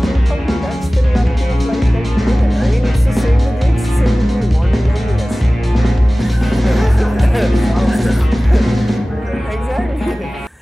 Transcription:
0.00 0.35 D#2 medium
0.00 0.10 D#3 loud
0.00 1.79 F#3 medium
0.00 8.95 C#4 medium
0.00 1.79 F4 medium
0.00 1.79 G#4 medium
0.00 snare loud
0.00 closed hi-hat medium
0.15 0.25 D#3 medium
0.15 kick medium
0.26 0.36 A#3 medium
0.26 closed hi-hat medium
0.38 0.68 D#2 medium
0.38 0.81 C#3 medium
0.48 snare loud
0.48 closed hi-hat medium
0.61 snare soft
0.71 closed hi-hat medium
0.82 1.13 D#2 medium
0.82 closed hi-hat soft
0.93 kick loud
0.93 closed hi-hat medium
1.04 1.14 G#3 medium
1.04 kick medium
1.15 1.26 A#1 medium
1.15 snare loud
1.15 closed hi-hat medium
1.27 1.37 C#3 medium
1.27 kick medium
1.37 1.81 C#3 medium
1.37 closed hi-hat medium
1.50 1.59 A#1 medium
1.50 closed hi-hat soft
1.60 closed hi-hat medium
1.72 snare soft
1.82 2.14 A#1 medium
1.82 1.89 A#2 loud
1.82 8.95 G#3 medium
1.82 5.37 D#4 medium
1.82 8.95 C5 medium
1.82 kick loud
1.82 closed hi-hat medium
1.94 2.04 A#2 medium
2.04 2.16 F3 medium
2.04 closed hi-hat medium
2.17 2.47 A#1 medium
2.17 2.61 G#2 medium
2.17 snare medium
2.27 snare loud
2.27 closed hi-hat medium
2.39 kick medium
2.50 open hi-hat medium
2.62 2.92 A#1 medium
2.62 snare medium
2.72 closed hi-hat medium
2.84 2.93 D#3 medium
2.84 snare soft
2.94 3.26 A#1 loud
2.94 kick medium
2.94 closed hi-hat medium
3.07 3.16 G#2 medium
3.17 3.61 G#2 medium
3.17 snare loud
3.17 closed hi-hat medium
3.28 3.37 G#1 medium
3.28 kick medium
3.39 closed hi-hat medium
3.61 3.93 A#1 medium
3.61 3.68 A#2 loud
3.61 kick loud
3.61 closed hi-hat medium
3.74 3.84 A#2 medium
3.84 3.95 F3 medium
3.84 closed hi-hat medium
3.96 4.26 A#1 medium
3.96 4.40 G#2 medium
4.06 snare loud
4.06 closed hi-hat medium
4.19 snare soft
4.29 closed hi-hat medium
4.41 4.71 A#1 medium
4.41 closed hi-hat soft
4.51 kick loud
4.51 closed hi-hat medium
4.63 4.72 D#3 medium
4.63 kick loud
4.73 5.05 A#1 medium
4.73 snare loud
4.73 closed hi-hat medium
4.85 4.95 G#2 medium
4.85 kick loud
4.96 5.40 G#2 medium
4.96 closed hi-hat medium
5.08 5.17 G#1 medium
5.08 closed hi-hat soft
5.18 closed hi-hat medium
5.31 snare soft
5.40 5.72 A#1 medium
5.40 5.47 A#2 loud
5.40 8.95 F4 medium
5.40 kick loud
5.40 closed hi-hat medium
5.53 5.63 A#2 medium
5.63 5.74 F3 medium
5.63 closed hi-hat medium
5.75 6.05 A#1 medium
5.75 6.19 G#2 medium
5.75 snare medium
5.85 snare loud
5.85 closed hi-hat medium
5.98 kick medium
6.09 open hi-hat medium
6.19 6.50 A#1 medium
6.19 snare medium
6.30 closed hi-hat loud
6.41 6.51 D#3 medium
6.41 snare soft
6.52 6.84 A#1 loud
6.52 snare medium
6.52 closed hi-hat medium
6.58 snare medium
6.58 closed hi-hat medium
6.64 6.74 G#2 medium
6.64 snare medium
6.64 closed hi-hat medium
6.69 snare loud
6.69 closed hi-hat medium
6.75 7.19 G#2 medium
6.75 snare loud
6.75 closed hi-hat medium
6.87 6.96 G#1 medium
6.87 kick medium
6.97 closed hi-hat medium
7.19 7.51 A#1 medium
7.19 7.26 A#2 medium
7.19 kick loud
7.19 closed hi-hat medium
7.32 7.42 A#2 medium
7.42 7.53 F3 medium
7.42 snare loud
7.42 closed hi-hat medium
7.54 7.84 A#1 medium
7.54 7.98 G#2 medium
7.54 snare medium
7.54 closed hi-hat medium
7.64 snare medium
7.64 closed hi-hat medium
7.76 snare loud
7.76 closed hi-hat medium
7.87 snare loud
7.87 closed hi-hat medium
7.98 8.29 A#1 medium
7.98 snare loud
7.98 closed hi-hat medium
8.09 snare loud
8.09 closed hi-hat medium
8.21 8.31 D#3 medium
8.21 kick medium
8.31 8.42 A#1 medium
8.31 snare loud
8.31 closed hi-hat medium
8.44 8.53 G#2 medium
8.44 kick loud
8.53 8.98 G#2 medium
8.53 snare medium
8.53 closed hi-hat medium
8.60 snare medium
8.60 closed hi-hat medium
8.66 8.96 A#2 medium
8.66 snare medium
8.66 closed hi-hat medium
8.71 snare medium
8.71 closed hi-hat medium
8.77 snare loud
8.77 closed hi-hat medium
8.88 snare loud
8.88 closed hi-hat medium
8.99 9.05 D#3 medium
8.99 10.47 G#3 medium
8.99 10.47 D#4 medium
8.99 10.47 F4 medium
8.99 10.47 F#4 medium
8.99 10.47 C#5 medium
8.99 closed hi-hat medium
8.99 impact medium
9.11 9.21 D#3 medium
9.21 9.32 A#3 medium
9.21 closed hi-hat medium
9.33 9.77 C#3 medium
9.33 snare soft
9.44 closed hi-hat medium
9.66 open hi-hat medium
9.78 snare medium
9.89 closed hi-hat medium
10.00 10.10 G#3 medium
10.00 snare soft
10.11 closed hi-hat medium
10.23 10.32 C#3 medium
10.33 10.47 C#3 medium
10.33 closed hi-hat medium

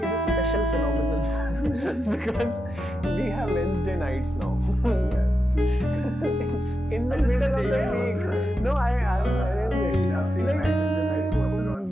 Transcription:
0.00 0.24 E2 medium
0.00 0.23 A2 medium
0.00 0.26 E4 medium
0.00 0.71 G4 medium
0.27 1.62 A1 loud
0.27 0.91 A2 medium
0.27 1.40 E4 medium
0.72 2.79 C#4 medium
0.96 1.60 A2 medium
1.64 2.31 E2 medium
1.64 2.29 A2 medium
2.34 3.00 E2 medium
2.34 2.77 G2 medium
2.77 3.03 F#2 medium
3.03 4.38 E1 loud
3.03 3.68 E2 medium
3.03 5.77 D4 medium
3.48 5.55 G#4 medium
3.74 4.38 E2 medium
4.41 5.07 B1 loud
4.41 5.06 E2 medium
4.86 5.77 G#3 medium
5.11 5.76 B1 medium
5.11 5.75 E2 medium
5.57 5.78 G#4 medium
5.80 7.14 E1 loud
5.80 6.45 E2 medium
5.80 8.55 D4 medium
6.24 8.31 G#4 medium
6.49 7.13 E2 medium
7.19 7.83 B1 loud
7.19 7.83 E2 medium
7.64 8.54 G#3 medium
7.88 8.52 E2 medium
7.88 8.53 F#2 medium
8.32 8.54 G#4 medium
8.57 9.91 B1 medium
8.57 9.21 B2 medium
9.01 11.30 F#4 soft
9.25 9.90 B2 medium
9.25 9.41 B3 medium
9.71 10.64 C#4 medium
9.94 10.59 F#2 loud
9.94 10.58 B2 medium
10.39 11.30 A3 soft
10.63 11.28 F#2 medium
10.63 11.27 B2 medium
10.63 11.32 D#4 medium
11.32 11.74 B1 medium
11.32 11.74 B2 medium
11.32 11.74 D#4 soft

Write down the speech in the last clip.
is a special phenomenon because we have Wednesday nights now. yeah, Sufi. it's in the As middle of the week. No, I, I, I uh, I've seen, I've seen Like, Wednesday night posted on